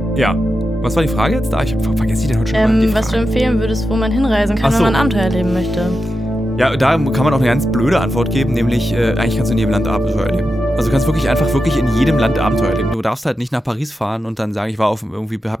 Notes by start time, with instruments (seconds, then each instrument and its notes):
Already playing: synth drone A1 A2, analog synth pad A3 E4 C5, singing bowl D4 D5
5.88 analog synth pad D5
6.21 analog synth pad F4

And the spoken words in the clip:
ja. Was war die Frage jetzt da? Ich ver- vergesse ich denn heute schon mal die Ähm, was du Frage. empfehlen würdest, wo man hinreisen kann, so. wenn man Abenteuer erleben möchte. Ja, da kann man auch eine ganz blöde Antwort geben, nämlich äh, eigentlich kannst du in jedem Land Abenteuer erleben. Also du kannst wirklich einfach wirklich in jedem Land Abenteuer erleben. Du darfst halt nicht nach Paris fahren und dann sagen, ich war auf irgendwie, hab